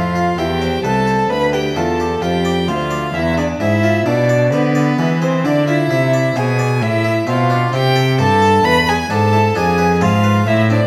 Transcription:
Already playing: harpsichord F2 E4, cello F2, violin F4 F5
0.16 harpsichord F4
0.38 harpsichord E2 E4, cello E2, violin G4 G5
0.62 harpsichord C5
0.84 cello C2, harpsichord C2 B4, violin A4 A5
1.07 harpsichord C5
1.30 harpsichord D2, cello D2, violin B4 B5
1.53 violin G4 G5, harpsichord B4
1.76 harpsichord E2 F4, cello E2, violin A4 A5
2.00 harpsichord G4
2.22 harpsichord F2 F4, cello F2, violin G4 G5
2.45 harpsichord D5
2.68 harpsichord D2 C5, cello D2, violin F4 F5
2.91 harpsichord D5
3.14 harpsichord E2, cello E2, violin E4 E5
3.38 violin D4 D5, harpsichord G#4
3.60 cello G#2, harpsichord G#2 E4, violin E4 E5
3.83 harpsichord F4
4.06 cello B2, harpsichord B2 E4, violin D4 D5
4.29 harpsichord D5
4.52 harpsichord D3 C5, cello D3, violin B3 B4
4.75 harpsichord D5
4.98 cello E3, harpsichord E3 G#3
5.22 violin C4 C5, harpsichord G#4
5.44 cello D3, harpsichord D3 E4, violin D4 D5
5.68 violin E4 E5, harpsichord F4
5.91 harpsichord C3 E4, cello C3
6.14 harpsichord D5
6.36 harpsichord B2 C5, cello B2, violin G#4 G#5
6.59 harpsichord D5
6.82 harpsichord A2, cello A2, violin E4 E5
7.04 harpsichord E4
7.27 harpsichord B2 C4, cello B2, violin F4 F5
7.50 harpsichord D4
7.73 harpsichord C3 C4, cello C3, violin G4 G5
7.96 harpsichord A4
8.19 harpsichord G2 G4, cello G2, violin A4 A5
8.42 harpsichord A4
8.64 harpsichord E2, cello E2, violin B4 B5
8.87 violin G#4 G#5, harpsichord B4
9.10 harpsichord G#2 D4, cello G#2, violin A4 A5
9.33 harpsichord E4
9.55 harpsichord F2 D4, cello F2, violin G#4 G#5
9.78 harpsichord B4
10.01 harpsichord G#2 A4, cello G#2, violin F4 F5
10.24 harpsichord B4
10.47 harpsichord A2, cello A2, violin E4 E5
10.70 harpsichord C4, violin D4 D5

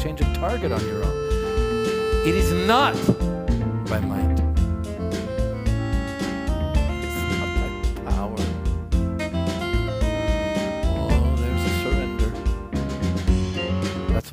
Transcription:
Already playing: cello C#2, grand piano A#3 D4 F4 C5 G5
0.19 cello D2, grand piano C4 D4 F4 A4, tenor saxophone F4, kick, closed hi-hat
0.48 tenor saxophone F4, closed hi-hat
0.61 cello F2, grand piano C4 D4 F4 A4, tenor saxophone G4
0.76 cello A2, tenor saxophone A4, snare, closed hi-hat
1.01 cello D3, grand piano C4 D4 F4 A4, kick, closed hi-hat
1.30 cello G2, kick, closed hi-hat
1.42 grand piano A#3 D4 F4 G4, snare
1.57 cello A#2, kick, snare, closed hi-hat
1.71 cello A#2
1.84 snare, closed hi-hat
1.96 grand piano A#3 D4 F4 G4
2.12 cello G2, kick, closed hi-hat
2.26 cello E2
2.37 cello F2, grand piano C4 D#4 F4 A4, kick, closed hi-hat
2.66 closed hi-hat
2.78 cello A2, grand piano C4 D#4 F4 G4
2.93 cello C3, snare, closed hi-hat
3.07 closed hi-hat
3.19 cello F3, grand piano C4 D#4 F4 C5 A5, kick, closed hi-hat
3.33 grand piano G5
3.47 cello A#2, grand piano A5, kick, snare
3.59 cello A2, grand piano A#3 C4 F4 A4
3.66 grand piano D4
3.74 grand piano A#5
3.86 cello F2, grand piano A5, snare
4.01 cello C3, grand piano G5, mid tom
4.14 cello C3, grand piano A#3 C4 E4 G4 F5
4.21 floor tom
4.28 cello C4, grand piano E5
4.39 floor tom
4.54 cello F2, grand piano A3 C4 E4 F4, kick, closed hi-hat
4.84 tenor saxophone G#3, closed hi-hat
4.95 cello F2, grand piano A3 C4 E4 F4, tenor saxophone A3
5.11 snare, closed hi-hat
5.25 cello A2, tenor saxophone C4
5.36 cello A2, grand piano A3 C4 E4 F4, kick, closed hi-hat
5.53 tenor saxophone B3
5.66 cello A2, tenor saxophone C#4, kick, closed hi-hat
5.77 grand piano A3 C#4 E4 G4
5.93 cello G2, kick, closed hi-hat
6.07 cello G2, closed hi-hat
6.18 grand piano A3 C4 E4 G4, snare, closed hi-hat
6.25 grand piano C#4
6.47 cello E2, tenor saxophone D#4, kick, closed hi-hat
6.61 cello C#2
6.73 cello D2, grand piano A3 C4 D4 F4, tenor saxophone D4, kick, closed hi-hat
6.89 tenor saxophone F4
7.02 closed hi-hat
7.14 cello E2, grand piano A3 C4 D4 F4, snare
7.29 cello F2, snare, closed hi-hat
7.55 cello G2, grand piano G3 A#3 D4 F4, kick, closed hi-hat
7.83 kick, closed hi-hat
7.96 grand piano G3 A#3 D4 F4
8.10 cello G2, kick, snare, closed hi-hat
8.36 cello E2, grand piano G3 A3 D4 F4, snare, closed hi-hat
8.44 grand piano A#3
8.65 cello E2, kick, closed hi-hat
8.91 cello F2, grand piano F3 A3 C4 E4, kick, closed hi-hat
9.19 tenor saxophone D#4, closed hi-hat
9.32 cello F2, grand piano F3 A3 C4 G4, tenor saxophone E4
9.46 snare, closed hi-hat
9.59 tenor saxophone F4, closed hi-hat
9.72 cello A2, grand piano F3 A3 C4 D4, kick, closed hi-hat
9.88 tenor saxophone C4
10.01 cello A2, tenor saxophone D#4, kick, closed hi-hat
10.13 grand piano E3 G3 A3 C#4
10.28 cello G2, kick, snare, closed hi-hat
10.41 cello G2
10.55 grand piano G3 A3 C#4 G4, snare, closed hi-hat
10.83 cello E2, tenor saxophone E4, kick, closed hi-hat
10.96 cello C#2
11.08 cello D2, grand piano A3 C4 D4 F4, tenor saxophone D4, kick, closed hi-hat
11.25 tenor saxophone F4
11.37 closed hi-hat
11.49 cello E2, grand piano A3 C4 D4 G4
11.64 cello F2, snare, closed hi-hat
11.91 cello G2, grand piano G3 A#3 D4 F4, kick, closed hi-hat
12.19 kick, closed hi-hat
12.32 grand piano G3 A#3 D4 F4, snare
12.46 cello G2, kick, closed hi-hat
12.72 cello C#2, grand piano G#3 B3 C#4 F4, snare
12.88 snare
13.01 cello F2, snare
13.15 snare
13.26 cello F#2, grand piano F#3 A#3 C#4 F4 F#4, kick, crash
13.53 tenor saxophone F3, grand piano F#3 A#3 C#4 F4 G#4, ride
13.68 cello F#2, tenor saxophone F#3
13.82 snare, ride
13.94 grand piano F#3 A#3 C#4 F4 G#4
14.09 cello F2, tenor saxophone A#3, kick, ride

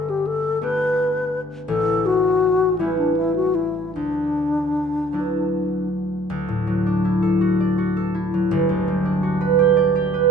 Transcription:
Already playing: harp G1 D4, alto flute A4
0.10 alto flute G4
0.27 alto flute A4
0.62 harp A3 B3 D4 G4, alto flute B4
1.68 harp A1, alto flute A4
2.06 alto flute F#4
2.78 harp G3 B3 C#4 E4, alto flute E4
2.99 alto flute D4
3.17 alto flute E4
3.36 alto flute F#4
3.55 alto flute E4
3.95 harp D2, alto flute D4
5.13 harp F#3 B3 D4 E4
6.30 harp D2
6.48 harp A2
6.67 harp F#3
6.86 harp D4
7.05 harp E4
7.22 harp A4
7.41 harp F#4
7.60 harp D5
7.78 harp F#4
7.97 harp A4
8.14 harp E4
8.34 harp F#3
8.51 harp G1
8.69 harp D2
8.88 harp G3
9.05 harp D4
9.23 harp F#4
9.41 harp B4
9.59 harp G4
9.77 harp D5
9.95 harp G4
10.14 harp B4

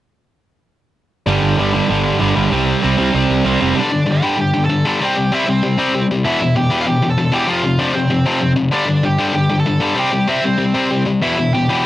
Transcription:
1.26 picked electric bass G1, distorted electric guitar G2 D3 G3
1.43 picked electric bass G1
1.57 picked electric bass G1, distorted electric guitar G2 D3 G3
1.73 distorted electric guitar G2 D3 G3
1.88 picked electric bass G1, distorted electric guitar G2 D3 G3
2.19 picked electric bass G1, distorted electric guitar G2 D3 G3
2.36 picked electric bass G1, distorted electric guitar G2 D3 G3
2.51 picked electric bass C2, distorted electric guitar C3 G3 C4
2.82 picked electric bass C2, distorted electric guitar C3 G3 C4
2.98 picked electric bass C2, distorted electric guitar C3 G3 C4
3.15 picked electric bass C2, distorted electric guitar C3 G3 C4
3.30 picked electric bass C2
3.45 picked electric bass C2, distorted electric guitar C3 G3 C4
3.61 picked electric bass F1, distorted electric guitar C3 G3 C4
3.75 distorted electric guitar G2 D3 G3, lead electric guitar D4
3.80 lead electric guitar D5
3.91 distorted electric guitar G2 D3
4.06 distorted electric guitar G2 D3
4.11 lead electric guitar G4 G5
4.22 distorted electric guitar G2 D3 G3
4.37 distorted electric guitar G2 D3, lead electric guitar G4
4.41 lead electric guitar G5
4.53 distorted electric guitar G2 D3
4.64 lead electric guitar A4 A5
4.69 distorted electric guitar G2 D3
4.85 distorted electric guitar G2 D3 G3, lead electric guitar A4 A5
5.01 distorted electric guitar C3 G3 C4, lead electric guitar G4
5.05 lead electric guitar G5
5.16 distorted electric guitar C3 G3
5.32 distorted electric guitar C3 G3 C4, lead electric guitar E4 E5
5.47 distorted electric guitar C3 G3, lead electric guitar C4 C5
5.63 distorted electric guitar C3 G3
5.78 distorted electric guitar C3 G3 C4
5.94 distorted electric guitar C3 G3
6.11 distorted electric guitar C3 G3
6.25 distorted electric guitar E2 B2 E3, lead electric guitar E4 E5
6.42 distorted electric guitar E2 B2
6.56 distorted electric guitar E2 B2, lead electric guitar G4 G5
6.70 distorted electric guitar E2 B2 E3
6.81 lead electric guitar F5
6.86 distorted electric guitar E2 B2, lead electric guitar G4 G5
7.02 distorted electric guitar E2 B2
7.10 lead electric guitar A4 A5
7.18 distorted electric guitar E2 B2
7.32 distorted electric guitar E2 B2 E3, lead electric guitar G4 G5
7.48 distorted electric guitar F2 C3 F3, lead electric guitar F4 F5
7.64 distorted electric guitar F2 C3
7.79 distorted electric guitar F2 C3 F3, lead electric guitar D4 D5
7.94 distorted electric guitar F2 C3, lead electric guitar C4 C5
8.10 distorted electric guitar F2 C3
8.26 distorted electric guitar F2 C3 F3
8.41 distorted electric guitar F2 C3
8.56 distorted electric guitar F2 C3
8.71 distorted electric guitar G2 D3 G3, lead electric guitar D4 D5
8.86 distorted electric guitar G2 D3
9.03 distorted electric guitar G2 D3, lead electric guitar G4 G5
9.18 distorted electric guitar G2 D3 G3
9.33 distorted electric guitar G2 D3, lead electric guitar G4 G5
9.49 distorted electric guitar G2 D3
9.59 lead electric guitar A4 A5
9.66 distorted electric guitar G2 D3
9.80 distorted electric guitar G2 D3 G3, lead electric guitar A5
9.84 lead electric guitar A4
9.95 distorted electric guitar C3 G3 C4, lead electric guitar G4 G5
10.12 distorted electric guitar C3 G3
10.28 distorted electric guitar C3 G3 C4, lead electric guitar E4 E5
10.42 distorted electric guitar C3 G3, lead electric guitar C4 C5
10.58 distorted electric guitar C3 G3
10.74 distorted electric guitar C3 G3 C4
10.90 distorted electric guitar C3 G3
11.05 distorted electric guitar C3 G3
11.22 distorted electric guitar E2 B2 E3, lead electric guitar E4 E5
11.38 distorted electric guitar E2 B2
11.54 distorted electric guitar E2 B2, lead electric guitar G4 G5
11.69 distorted electric guitar E2 B2 E3

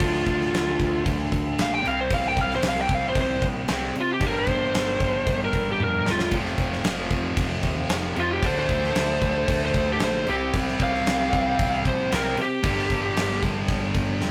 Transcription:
Already playing: overdriven electric guitar D3, lead electric guitar F4
0.00 picked electric bass D2, overdriven electric guitar A3 D4, kick, crash
0.14 snare
0.26 picked electric bass D2, kick, crash
0.41 snare
0.53 picked electric bass D2, snare, crash
0.79 picked electric bass D2, kick, crash
1.06 picked electric bass D2, kick, crash
1.32 picked electric bass D2, kick, crash
1.58 picked electric bass A#1, lead electric guitar F5, snare, crash
1.74 lead electric guitar G5
1.83 picked electric bass C2, overdriven electric guitar C3 G3 C4, crash
1.87 lead electric guitar F5
2.01 lead electric guitar C5
2.11 picked electric bass C2, lead electric guitar F5, kick, crash
2.28 lead electric guitar G5
2.36 picked electric bass C2, kick, crash
2.41 lead electric guitar F5
2.51 snare
2.55 lead electric guitar C5
2.62 picked electric bass C2, snare, crash
2.68 lead electric guitar F5
2.81 lead electric guitar G5
2.89 picked electric bass C2, kick, crash
2.95 lead electric guitar F5
3.09 lead electric guitar C5
3.15 picked electric bass C2, kick, crash
3.21 lead electric guitar C5
3.42 picked electric bass A#1, kick, crash
3.68 picked electric bass C2, overdriven electric guitar C3 G3 C4, snare, crash
3.95 picked electric bass C3, crash
4.01 lead electric guitar F4
4.13 lead electric guitar G4
4.20 picked electric bass G1, overdriven electric guitar G2 D3 G3, kick, crash
4.27 lead electric guitar A#4
4.39 lead electric guitar C5
4.47 picked electric bass G1, kick, crash
4.74 picked electric bass G1, snare, crash
5.00 picked electric bass G1, kick, crash
5.27 picked electric bass G1, kick, crash
5.45 lead electric guitar A#4
5.53 picked electric bass G1, kick, crash
5.72 lead electric guitar G4
5.79 picked electric bass F2, lead electric guitar A#4, high tom
6.05 picked electric bass E1, overdriven electric guitar G2 D3 G3, snare
6.11 lead electric guitar F4
6.19 snare
6.31 picked electric bass F1, overdriven electric guitar F2 C3 F3, kick, crash
6.46 snare
6.58 picked electric bass F1, kick, crash
6.73 snare
6.84 picked electric bass F1, snare, crash
7.11 picked electric bass F1, kick, crash
7.37 picked electric bass F1, kick, crash
7.63 picked electric bass D#2, kick, crash
7.89 picked electric bass F1, snare, crash
8.15 picked electric bass F2, overdriven electric guitar F2 C3 F3, crash
8.20 lead electric guitar F4
8.33 lead electric guitar G4
8.42 picked electric bass D2, overdriven electric guitar D3 A3 D4, lead electric guitar C5, kick, crash
8.59 lead electric guitar C5
8.69 picked electric bass D2, kick, crash
8.83 snare
8.95 picked electric bass D2, snare, crash
9.22 picked electric bass D2, kick, crash
9.48 picked electric bass D2, kick, crash
9.65 lead electric guitar C5
9.74 picked electric bass D2, kick, crash
9.93 lead electric guitar G4
10.00 picked electric bass A#1, lead electric guitar C5, snare, crash
10.27 picked electric bass C2, overdriven electric guitar C3 G3 C4, lead electric guitar G4, crash
10.53 picked electric bass C2, kick, crash
10.68 snare
10.80 picked electric bass C2, lead electric guitar F5, kick, crash
10.95 snare
11.06 picked electric bass C2, snare, crash
11.32 picked electric bass C2, kick, crash
11.59 picked electric bass C2, kick, crash
11.85 picked electric bass A#1, lead electric guitar C5, kick, crash
12.10 picked electric bass C2, overdriven electric guitar C3 G3 C4, snare, crash
12.15 lead electric guitar A#4
12.37 picked electric bass C3, crash
12.41 lead electric guitar G4
12.63 picked electric bass G1, overdriven electric guitar G2 D3 G3, kick, crash
12.79 snare
12.90 picked electric bass G1, kick, crash
13.17 picked electric bass G1, snare, crash
13.43 picked electric bass G1, kick, crash
13.68 picked electric bass G1, kick, crash
13.95 picked electric bass G1, kick, crash
14.21 picked electric bass F2, snare

